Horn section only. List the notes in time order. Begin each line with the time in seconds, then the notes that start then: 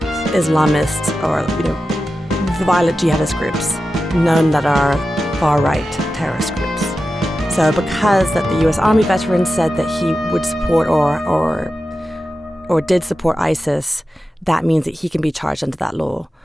0.02 A#4 C#5 F5
0.27 D#5
0.43 G4 A#4 C#5
0.83 D#4 G4 C5
1.08 D5
1.24 D#5
1.49 G4 C5 D#5
2.48 C4 D#4 A4
2.88 D#4 A4 C5
3.29 D#4 G#4 C5
3.54 A#4
3.70 D#4 F4 A#4
4.02 C5
4.12 D#4 G4 A#4
4.36 G#4
4.53 D#4 G4 A#4
4.85 C5
4.94 F4 G#4 D5
5.76 C4 D#4 A4
6.17 D#4 A4 C5
6.56 D#4 G#4 C5
6.97 F4 G#4 D5
7.39 G4 A#4 D#5
7.71 A#4 F5
8.03 D#5
8.22 F4 G#4 D5
9.02 D#5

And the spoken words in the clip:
Islamist or you know violent jihadist groups known that are far right terrorist groups. So because that the US Army veteran said that he would support or or or did support ISIS, that means that he can be charged under that law,